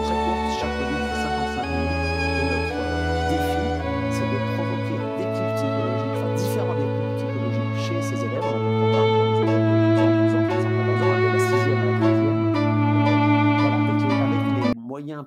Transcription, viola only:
Already playing: A4
0.60 B4
1.11 A4
1.63 G#4
2.15 A4
2.70 B4
3.83 C#5
5.01 E5
6.15 B4
7.29 C#5
8.39 A4
9.43 E4
10.48 F#4
12.02 E4
12.54 D4
14.11 C#4
14.63 B3

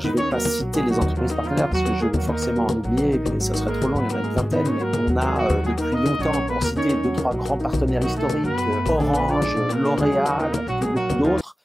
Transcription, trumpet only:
0.04 B4
0.18 C#5
0.31 A#4
0.75 G#4
0.90 F#4
1.17 F4
1.31 D#4
1.47 F4
1.74 F#4
2.02 G#4
2.16 F#4
2.31 A#4
3.54 F#4
3.68 A#4
3.97 B4
4.12 A#4
4.55 B4
4.68 C#5
4.82 A#4
5.24 G#4
5.39 F#4
5.66 G#4
5.81 A#4
5.94 D#5
6.21 C#5
6.49 B4
6.64 A#4
6.78 C#5
8.03 F#4
8.17 A4
8.46 B4
8.97 G#4
9.02 A4
9.16 B4
9.30 D5
9.72 A#4
9.99 G#4
10.27 F#4
10.40 D#4
10.54 A#4
10.69 F#4
10.82 G#4
10.96 F#4
11.24 F4

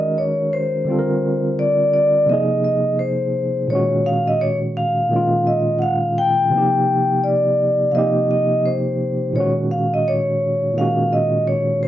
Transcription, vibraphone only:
Already playing: D#5
0.18 C#5
0.53 C5
1.59 D5
1.93 D5
2.29 D#5
2.64 D#5
2.99 C5
3.70 C#5
4.06 F5
4.28 D#5
4.41 C#5
4.77 F5
5.47 D#5
5.79 F5 F#5
6.18 G5
7.24 D5
7.92 D#5 F5
8.31 D#5
8.66 C5
9.36 C#5
9.71 F5
9.94 D#5
10.08 C#5
10.78 F5
11.13 D#5
11.47 C#5
11.83 C5

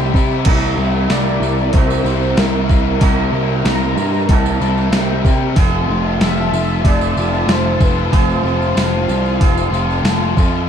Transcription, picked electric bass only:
Already playing: C2
0.15 C3
0.46 C2
0.77 C2
1.10 C2
1.41 C2
1.74 C2
2.04 C2
2.38 C2
2.70 C2
3.01 C2
3.32 C2
3.65 C2
3.97 G2
4.29 C2
4.61 C2
4.92 C2
5.25 C3
5.56 F1
5.88 F1
6.20 F1
6.52 F1
6.84 F1
7.17 F1
7.47 F1
7.80 F1
8.13 F1
8.44 F1
8.77 F1
9.08 C2
9.41 F1
9.71 F1
10.04 F1
10.37 F2

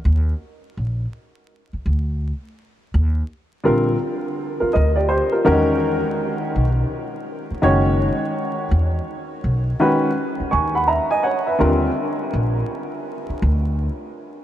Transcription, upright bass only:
0.05 D#2
0.77 A#1
1.73 muted upright bass stroke
1.86 D2
2.94 D#2
3.67 A#1
4.62 muted upright bass stroke
4.75 D2
5.47 E2
6.56 B1
7.51 muted upright bass stroke
7.63 F#1
8.71 E2
9.44 B1
10.40 muted upright bass stroke
10.53 D#2
11.61 D#2
12.34 A#1
13.29 muted upright bass stroke
13.42 D2

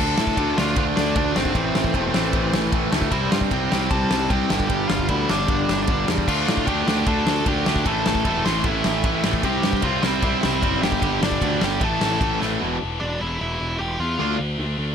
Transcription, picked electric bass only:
0.00 D2
0.20 A2
0.38 D2
0.58 D2
0.77 D2
0.97 D2
1.16 D2
1.36 G#1
1.55 A1
1.75 A1
1.95 E1
2.15 A1
2.33 A1
2.53 A1
2.73 A1
2.93 D2
3.12 C2
3.32 G2
3.52 C2
3.72 C2
3.91 C2
4.11 C2
4.30 C2
4.51 G1
4.70 G1
4.91 G1
5.09 D2
5.30 G1
5.48 G1
5.70 G1
5.88 G1
6.08 E2
6.28 D2
6.49 A2
6.67 D2
6.87 D2
7.07 D2
7.26 D2
7.47 D2
7.68 D2
7.86 A1
8.07 A1
8.25 E1
8.46 A1
8.64 A1
8.86 A1
9.05 A1
9.25 A1
9.44 C2
9.64 G2
9.83 C2
10.03 C2
10.23 C2
10.45 C2
10.63 F#1
10.82 G1
11.03 G1
11.22 G1
11.42 D2
11.62 G1
11.82 A1
12.02 A1
12.21 A1
12.41 A1
12.62 E1
12.83 E1
13.02 E1
13.21 E1
13.41 E1
13.61 E1
13.80 E1
14.00 E2
14.20 D2
14.40 D2
14.59 D2
14.78 D2

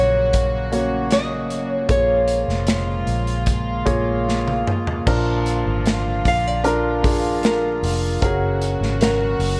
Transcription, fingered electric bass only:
Already playing: A#1
1.50 G#1
1.89 A#1
2.48 F1
3.07 A#1
3.86 A#1
5.07 A#1
5.66 G#1
6.25 A#1
7.83 F1
8.22 F#1
8.81 G#1
9.39 F#1

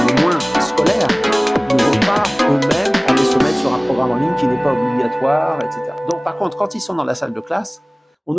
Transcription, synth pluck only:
0.08 D5
0.78 B4
1.09 A4
1.32 G#4
1.70 C#5
2.39 C5
2.62 B4
2.86 G4
3.17 G4
3.40 F#4

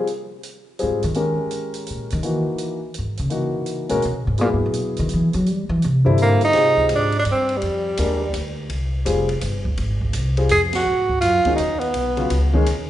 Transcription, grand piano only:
0.79 G3 C4 F4 G#4
1.15 G#3 C#4 G4 A#4
2.23 E3 A#3 D#4 F#4
3.30 E3 A#3 D#4 F#4
3.89 G#3 C#4 F#4 A#4
4.38 F#3 B3 E4 G#4
6.05 D3 G3 C4 E4
6.54 C4 F4 G4 G#4
7.99 G#3 D4 G4 A#4
9.05 G3 C4 F4 G#4
10.37 G3 C4 F4 G#4
11.46 D#3 G#3 C#4 F#4
12.17 C#3 F#3 B3 F4
12.54 D#3 G#3 C#4 G#4

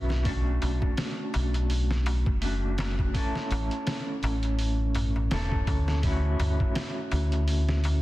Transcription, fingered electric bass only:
Already playing: B1
0.62 B1
1.35 B1
2.27 F#1
3.51 A1
4.23 A1
5.31 E1
5.67 D2
6.39 D2
7.12 D2

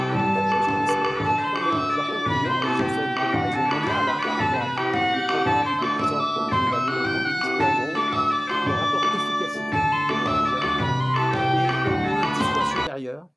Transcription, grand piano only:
Already playing: C4 E4
0.00 G4
0.15 G3
0.34 G4 B4
0.50 G4 A4 B4
0.67 D3
0.86 G4 A4 B4
1.02 G4 A4 B4
1.20 D3
1.55 D4 F#4 A4
2.08 D4 F#4 A4
2.26 C3
2.63 C4 E4 G4
3.16 C4 E4 G4
3.33 D3
3.70 A3 D4 F#4
4.24 A3 D4 F#4
4.41 C3
4.77 C4 E4 G4
5.29 C4 E4 G4
5.45 D3
5.82 A3 D4 F#4
6.35 A3 D4 F#4
6.53 C3
6.89 C4 E4 G4
7.43 C4 E4 G4
7.60 D3
7.96 A3 D4 F#4
8.50 A3 D4 F#4
8.66 D3
9.02 A3 D4 F#4
9.54 A3 D4 F#4
9.73 D3
10.09 A3 D4 F#4
10.63 A3 D4 F#4
10.80 C3
11.16 C4 E4 G4
11.70 C4 E4 G4
11.88 D3
12.23 A3 D4 F#4
12.77 A3 D4 F#4

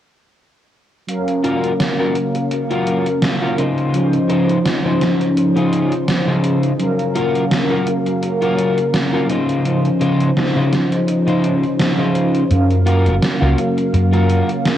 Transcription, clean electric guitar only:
1.44 F4 F#4 A#4
1.99 F4 F#4 A#4
2.35 muted clean electric guitar stroke
2.51 muted clean electric guitar stroke
2.70 F4 F#4 A#4
3.42 F4 F#4 A#4
3.58 C#3 D#4 F4 C5
4.29 C#3 D#4 F4 C5
4.84 C#3 D#4 F4 C5
5.20 muted clean electric guitar stroke
5.37 muted clean electric guitar stroke
5.56 C#3 D#4 F4 G#4
6.27 C#3 D#4 F4 C5
7.15 F4 F#4 A#4
7.70 F4 F#4 A#4
8.06 muted clean electric guitar stroke
8.22 muted clean electric guitar stroke
8.42 F4 F#4 A#4
9.13 F4 F#4 A#4
9.29 C#3 D#4 F4 C5
10.00 C#3 D#4 F4 C5
10.55 C#3 D#4 F4 C5
10.91 muted clean electric guitar stroke
11.07 muted clean electric guitar stroke
11.27 C#3 D#4 F4 C5
11.98 C#3 D#4 F4 C5
12.86 F4 F#4 A#4
13.41 F4 F#4 A#4
13.77 muted clean electric guitar stroke
13.93 muted clean electric guitar stroke
14.12 F4 F#4 A#4

